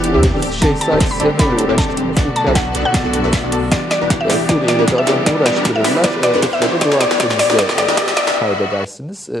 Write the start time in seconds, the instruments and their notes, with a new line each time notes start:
Already playing: sub bass E1, string section E3 G3 B3 D4 G4, tine electric piano E3 B3 G4 D5, synth pluck B4, riser
0.04 closed hi-hat
0.14 sub bass E2, supersaw synth B3 D4 E4 G4 E5
0.23 kick, snare, closed hi-hat
0.33 sub bass D1, supersaw synth C4 D4 G4 A4 D5
0.42 string section D3 G3 A3 C4, closed hi-hat
0.60 sub bass D1, tine electric piano D3 C4 G4, supersaw synth C4 D4 G4 A4 D5, synth pluck A5, kick, snare, closed hi-hat
0.64 tine electric piano D5
0.81 synth pluck A5, closed hi-hat
0.92 sub bass D1, supersaw synth C4 D4 G4 A4 C5
1.00 kick, snare, closed hi-hat
1.11 synth pluck B5
1.20 sub bass D1, supersaw synth C4 D4 G4 A4 D5, closed hi-hat
1.37 tine electric piano D3 C4 G4 D5, synth pluck B5, kick, snare, closed hi-hat
1.50 sub bass D1, supersaw synth C4 D4 G4 A4 F#5
1.59 closed hi-hat
1.69 sub bass D1, supersaw synth C4 D4 G4 A4 E5
1.78 synth pluck A5, kick, snare, closed hi-hat
1.88 sub bass D1, supersaw synth C4 D4 G4 A4 D5
1.97 closed hi-hat
2.15 sub bass B1, tine electric piano B2 B3 A4 D5, string section D3 F#3 A3 B3 F#4, supersaw synth B3 D4 F#4 A4 D5, kick, snare, closed hi-hat
2.36 synth pluck A5, closed hi-hat
2.46 sub bass B1, supersaw synth B3 D4 F#4 A4 B4
2.55 synth pluck F#5, kick, snare, closed hi-hat
2.75 sub bass B1, supersaw synth B3 D4 F#4 A4 D5, closed hi-hat
2.85 synth pluck F#5
2.92 tine electric piano B2 B3 A4, kick, snare, closed hi-hat
2.96 tine electric piano D5
3.05 sub bass B1, supersaw synth B3 D4 F#4 A4 F#5
3.13 closed hi-hat
3.24 sub bass B1, supersaw synth B3 D4 F#4 A4 E5
3.33 kick, snare, closed hi-hat
3.43 sub bass B1, supersaw synth B3 D4 F#4 A4 D5
3.51 tine electric piano B2 B3 A4 D5, closed hi-hat
3.70 sub bass E1, tine electric piano E3 B3 G4 D5, string section E3 G3 B3 D4 G4, supersaw synth B3 D4 E4 G4 D5, synth pluck D5, kick, snare, closed hi-hat
3.91 synth pluck D5, snare, closed hi-hat
4.01 sub bass E1, supersaw synth B3 D4 E4 G4 B4
4.10 kick, snare, closed hi-hat
4.21 synth pluck E5
4.29 sub bass E1, supersaw synth B3 D4 E4 G4 D5, snare, open hi-hat
4.47 sub bass E1, tine electric piano E3 B3 G4, supersaw synth B3 D4 E4 G4 D5, synth pluck D5, kick, snare, closed hi-hat
4.51 tine electric piano D5
4.68 synth pluck D5, snare, closed hi-hat
4.79 sub bass E1, supersaw synth B3 D4 E4 G4 B4
4.88 kick, snare, closed hi-hat
4.98 synth pluck E5
5.07 sub bass E1, supersaw synth B3 D4 E4 G4 D5, snare, closed hi-hat
5.24 sub bass E1, tine electric piano E3 B3 G4 D5, supersaw synth B3 D4 E4 G4 D5, synth pluck D5, kick, snare, closed hi-hat
5.46 synth pluck D5, snare, closed hi-hat
5.56 sub bass E1, supersaw synth B3 D4 E4 G4 B4
5.65 kick, snare, closed hi-hat
5.76 synth pluck E5
5.84 sub bass E1, supersaw synth B3 D4 E4 G4 D5, snare, open hi-hat
6.02 sub bass E1, tine electric piano E3 B3 G4, supersaw synth B3 D4 E4 G4 D5, synth pluck D5, kick, snare, closed hi-hat
6.06 tine electric piano D5
6.23 synth pluck D5, snare, closed hi-hat
6.33 sub bass E2, supersaw synth B3 D4 E4 G4 B4
6.42 kick, snare, closed hi-hat
6.53 synth pluck E5
6.62 sub bass D1, string section D3 A3 G4, supersaw synth B3 D4 E4 G4 D5, snare, closed hi-hat
6.79 sub bass D1, tine electric piano E3 B3 G4 D5, supersaw synth B3 D4 E4 G4 D5, synth pluck D5, kick, snare, closed hi-hat
6.92 snare
7.01 synth pluck D5, snare, closed hi-hat
7.11 sub bass D1, supersaw synth B3 D4 E4 G4 B4, snare
7.18 sub bass D1, tine electric piano E3 B3 G4 D5, supersaw synth B3 D4 E4 G4 D5, synth pluck D5, kick, snare, closed hi-hat
7.30 snare
7.39 synth pluck D5, snare, open hi-hat
7.50 sub bass D1, supersaw synth B3 D4 E4 G4 B4, snare
7.57 sub bass D1, tine electric piano E3 B3 G4 D5, supersaw synth B3 E4 G4, synth pluck D5, kick, snare, closed hi-hat
7.69 snare
7.78 synth pluck D5, snare, closed hi-hat
7.88 sub bass D1, supersaw synth B3 D4 E4 G4 B4, snare
7.95 sub bass D2, tine electric piano E3 B3 G4 D5, supersaw synth D4 E4 G4 D5, synth pluck D5, kick, snare, closed hi-hat
8.08 snare
8.17 synth pluck D5, snare, closed hi-hat
8.27 sub bass B1, supersaw synth B3 D4 E4 G4 B4, snare
8.36 string section F#3 A3 B3 F#4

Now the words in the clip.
Ee, biz Şeyh Said isyanıyla uğraştık. Musul Kerkük gitti biliyorsunuz. E, Suriye ile de adamı uğraştırırlar. E, o sırada Doğu Akdeniz'de e, kaybedersiniz.